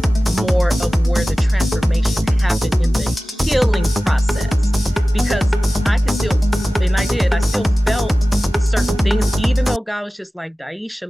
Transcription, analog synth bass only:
0.26 A1
0.38 A2
0.71 A1
0.82 A1
1.16 A1
1.27 G1
1.60 A1
1.72 A1
2.05 A1
2.17 A1
2.50 A2
2.62 B1
2.95 B1
3.06 B1
3.40 E1
3.51 E1
3.84 G#1
3.96 G#2
4.29 G#1
4.41 G#1
4.74 G#1
4.85 F#1
5.19 G#1
5.30 G#1
5.64 G#1
5.75 G#1
6.08 G#2
6.20 A1
6.53 A1
6.65 A1
6.98 B1
7.09 B1
7.43 G#1
7.54 G#2
7.87 G#1
7.99 G#1
8.32 G#1
8.44 F#1
8.77 G#1
8.88 G#1
9.22 G#1
9.33 G#1
9.66 G#2

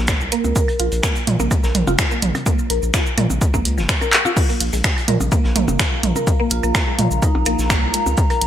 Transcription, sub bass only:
Already playing: A#1
0.21 C2
0.44 C#2
0.80 A#1
0.92 A#1
1.27 A#2
1.40 A#1
1.63 A#1
1.75 A#1
1.87 F1
2.22 A#1
2.70 A#1
2.82 A#1
3.18 A#2
3.30 A#1
3.54 A#1
3.65 C#2
3.78 F1
4.60 A#1
4.73 A#1
5.08 A#2
5.21 A#1
5.44 A#1
5.56 A#1
5.68 F1
6.03 A#1
6.51 A#1
6.63 A#1
6.99 A#2
7.11 A#1
7.35 A#1
7.46 A#1
7.59 A#1
7.83 C2
8.06 C#2
8.41 A#1

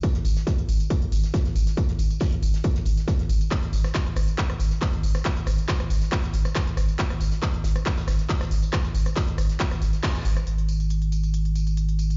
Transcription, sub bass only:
0.15 G#1
0.25 G#1
0.58 G#1
0.69 G#1
1.02 G#1
1.12 G#1
1.45 G#1
1.56 G#1
1.89 G#1
1.99 G#1
2.32 G#1
2.42 G#1
2.76 G#1
2.86 G#1
3.19 G#1
3.29 G#1
3.63 G#1
3.73 G#1
4.06 G#1
4.16 G#1
4.50 G#1
4.60 G#1
4.93 G#1
5.03 G#1
5.36 G#1
5.47 G#1
5.80 G#1
5.90 G#1
6.23 G#1
6.34 G#1
6.67 G#1
6.77 G#1
7.10 G#1
7.21 G#1
7.54 G#1
7.64 G#1
7.97 G#1
8.08 G#1
8.41 G#1
8.51 G#1
8.84 G#1
8.95 G#1
9.28 G#1
9.38 G#1
9.71 G#1
9.82 G#1
10.15 G#1
10.25 G#1
10.47 G#1

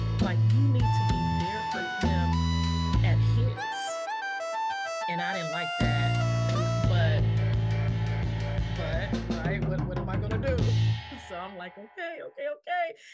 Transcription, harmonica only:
0.84 A5
1.43 A5
1.74 F#5
2.05 A5
2.33 B5
3.59 A5
3.73 G5
3.88 E5
4.07 A5
4.22 G5
4.40 E5
4.55 A5
4.72 G5
4.86 E5
5.03 A5
5.20 G5
5.35 E5
5.54 F5
6.22 E5
6.55 E5

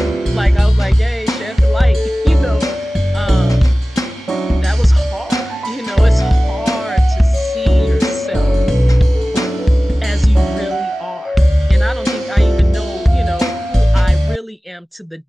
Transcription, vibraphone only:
1.61 C#5
1.95 A4
2.28 C#5
2.61 D5
5.98 E5
6.21 F#5
6.43 D5
6.88 F#5
7.11 E5
7.33 C#5
7.79 A4
8.02 C#5
8.24 D5
8.46 C#5
8.69 B4
9.13 A4
9.59 B4
10.37 E5
10.58 D5
10.71 F#5
10.92 E5
11.25 C#5
11.39 D5
11.73 C5
12.40 D5
12.74 E5
13.07 F5
13.74 D5
14.28 E5

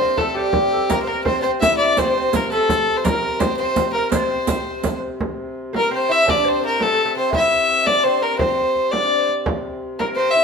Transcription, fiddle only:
Already playing: C5
0.18 A4
0.28 A4
0.34 G4
0.89 A#4
1.02 C5
1.08 A#4
1.24 C5
1.42 C5
1.60 E5
1.77 D5
1.98 C5
2.35 A#4
2.52 A4
2.97 C5
3.04 A#4
3.39 C5
3.57 C5
3.93 A#4
4.11 C5
5.76 A#4
5.93 C5
6.11 E5
6.30 D5
6.48 C5
6.65 A#4
6.82 A4
7.17 C5
7.36 E5
7.86 D5
8.03 C5
8.22 A#4
8.38 C5
8.91 D5
9.99 A#4
10.15 C5
10.31 E5

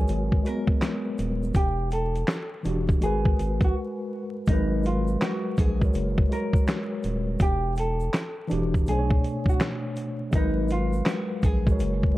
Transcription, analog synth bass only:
0.09 G#1
1.19 D#1
1.56 E1
2.65 E1
3.02 G#1
3.39 G#1
3.61 A#1
4.48 G#1
5.58 A#1
5.95 F#1
7.05 D#1
7.41 E1
8.52 E1
8.87 B1
10.33 G#1
11.44 A#1
11.81 F#1

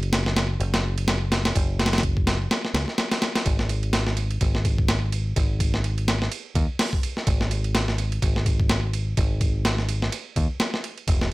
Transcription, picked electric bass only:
Already playing: F#1
0.60 F#1
1.56 F#1
2.74 C#2
3.46 G#1
4.41 G#1
5.36 G#1
6.55 D#2
7.27 G#1
8.22 G#1
9.18 G#1
10.36 D#2
11.08 E1

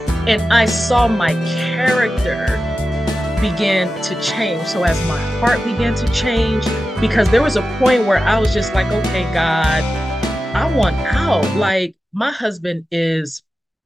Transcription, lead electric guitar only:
0.39 E5
0.70 E5
0.99 C5
1.87 B4
2.17 E5
3.97 D5
4.29 E5
4.90 B4
5.47 B4
6.06 B4
6.90 A4
7.26 G5
7.86 F#5
8.17 E5
8.76 E5
9.05 F#5
9.64 G5
10.23 E5
10.83 G5
11.45 A5

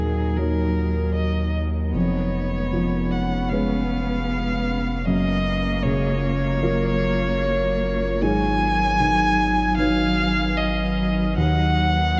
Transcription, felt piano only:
Already playing: D#2 A#2
0.37 F#3 D#4 A#4
1.95 F2
2.73 F3
3.51 G#3 C#4 B4
5.07 F#2
5.84 C#3
6.62 F#3 F4 A#4
8.22 G#2
9.00 D#3
9.78 F#3 D#4 B4
11.37 D#2

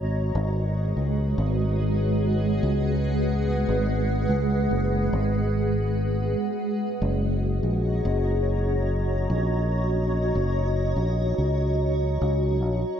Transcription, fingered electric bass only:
Already playing: G#1
0.35 G#1
0.97 C#2
1.38 G#1
2.63 C#2
3.69 G#1
4.29 C#2
4.71 F#1
5.13 G#1
7.02 F#1
7.63 A#1
8.05 F#1
9.30 A#1
10.35 F#1
10.96 A#1
11.38 C#2
12.21 C#2
12.63 A#1

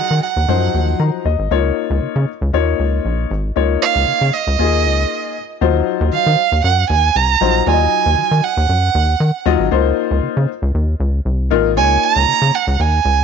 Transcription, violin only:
Already playing: F#5
0.23 F#5
3.82 F5
4.33 D#5
6.13 F5
6.65 F#5
6.90 G#5
7.16 A#5
7.67 G#5
8.44 F#5
11.77 G#5
12.03 A#5
12.55 F#5
12.80 G#5

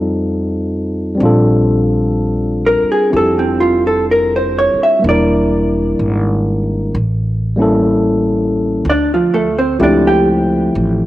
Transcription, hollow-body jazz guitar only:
2.66 A#4
2.92 G#4
3.17 A4
3.39 C4
3.60 F4
3.87 A4
4.11 A#4
4.36 C5
4.59 C#5
4.83 E5
5.09 D5
8.89 D4 D5
9.14 F3 F4
9.34 A3 A4
9.58 C4 C5
9.83 D4 D5
10.07 G4 G5

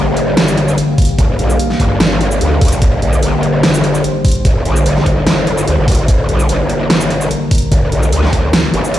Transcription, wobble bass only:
Already playing: G1
1.19 F1
1.39 A#1
1.80 G2
2.00 G#1
2.41 D2
2.82 G1
3.02 A#1
3.23 G1
4.45 F1
4.65 A#1
4.86 G1
5.67 D2
5.78 G#1
6.08 G1
6.29 A#1
6.49 G1
7.72 F1
7.92 A#1
8.12 D2
8.74 G1

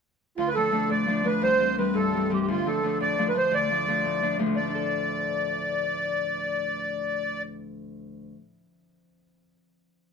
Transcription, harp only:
0.38 D2
0.56 F3 A3 D4
0.71 F3 A3 D4
0.90 A2
1.06 F3 A3 D4
1.24 F3 A3 D4
1.42 C2
1.59 E3 G3 C4
1.78 E3 G3 C4
1.94 G2
2.12 E3 G3
2.17 C4
2.30 E3 G3 C4
2.48 D2
2.66 F3 A3 D4
2.83 F3 A3 D4
3.00 A2
3.18 F3 A3 D4
3.34 F3 A3 D4
3.51 D2
3.70 F3 A3 D4
3.88 F3 A3 D4
4.05 A2
4.22 F3 A3 D4
4.39 D2 F3 A3 D4
4.46 A2
4.54 F3
4.61 A3
4.68 D4
4.75 A4

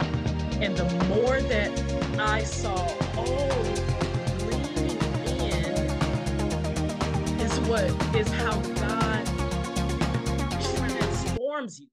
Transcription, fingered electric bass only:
0.02 D#2
0.26 D#2
0.51 C#2
0.76 C#2
1.01 C#2
1.26 C#2
1.39 C#2
1.51 C#2
1.76 C#2
2.01 C#2
2.26 C#2
2.51 F1
2.76 F1
3.02 F1
3.27 F1
3.39 F1
3.51 F1
3.76 F1
4.01 F1
4.26 F1
4.51 C#2
4.76 C#2
5.01 C#2
5.26 C#2
5.39 C#2
5.51 C#2
5.76 C#2
6.01 C#2
6.26 C#2
6.51 D#2
6.76 D#2
7.01 D#2
7.26 D#2
7.39 D#2
7.51 D#2
7.76 D#2
8.01 D#2
8.26 D#2
8.51 C#2
8.76 C#2
9.01 C#2
9.27 C#2
9.39 C#2
9.51 C#2
9.76 C#2
10.01 C#2
10.27 C#2
10.52 F1
10.76 F1
11.02 F1
11.27 F1

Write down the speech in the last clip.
and the more that I saw, oh, leaning in is what is how God transforms you.